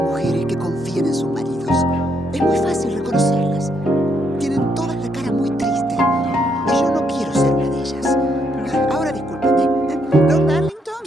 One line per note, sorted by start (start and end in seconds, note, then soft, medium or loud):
0.00 1.66 D#2 medium
0.00 1.66 D#3 medium
0.00 0.95 C#4 soft
0.00 0.96 D#4 soft
0.00 0.96 F4 medium
0.00 0.96 G4 medium
0.00 1.30 A#4 medium
0.00 1.72 C#5 medium
0.00 1.29 G5 medium
0.00 1.68 A#5 medium
0.24 1.66 A#2 medium
0.95 1.54 C#4 soft
0.95 1.55 D#4 soft
0.95 1.55 F4 soft
0.95 1.55 G4 soft
1.68 3.10 F1 medium
1.68 3.10 F2 medium
1.68 2.41 D#5 medium
1.68 2.39 G5 medium
1.68 2.43 A#5 medium
2.40 3.00 G#3 soft
2.40 3.00 A#3 soft
2.40 3.00 D#4 soft
2.40 3.00 F4 soft
2.40 3.00 G4 soft
2.40 3.10 A#4 medium
2.40 3.10 D#5 medium
2.40 3.10 G5 medium
3.12 4.52 G1 medium
3.12 4.52 G2 medium
3.12 3.85 A#4 medium
3.12 4.53 C#5 medium
3.12 3.87 F5 medium
3.85 4.42 G3 soft
3.85 4.42 C#4 soft
3.85 4.43 D#4 soft
3.85 4.42 F4 medium
3.85 4.53 A#4 soft
3.85 4.35 D#5 medium
4.57 7.32 A#1 medium
4.57 7.31 A#2 medium
5.26 5.82 G#3 soft
5.26 5.83 A#3 soft
5.26 5.83 C#4 medium
5.62 5.98 F5 medium
5.98 7.32 F2 medium
5.98 6.67 F5 medium
5.98 6.66 G#5 medium
5.98 6.34 C6 loud
6.34 6.69 A#5 medium
6.65 7.21 G#3 medium
6.65 7.21 A#3 soft
6.65 7.21 C#4 medium
6.65 7.33 F5 medium
6.65 7.15 G#5 medium
6.69 7.33 C#5 medium
7.35 10.09 C#2 medium
7.35 10.09 C#3 medium
7.35 8.02 F4 medium
7.35 8.71 G#4 medium
7.35 8.05 C5 medium
8.03 8.59 C4 medium
8.03 8.59 C#4 soft
8.03 8.59 F4 medium
8.03 8.73 C5 medium
8.03 9.40 F5 medium
8.03 8.76 G#5 medium
8.73 10.08 G#2 medium
8.73 9.43 C5 medium
8.73 9.46 G5 medium
9.42 9.98 C4 medium
9.42 9.99 C#4 soft
9.42 9.99 F4 medium
9.42 10.09 G#4 medium
9.42 10.09 C5 medium
9.42 9.91 F5 medium
10.12 10.69 D#2 medium
10.12 10.69 D#3 medium
10.12 10.69 F4 medium
10.12 10.69 G4 medium
10.12 10.69 C#5 medium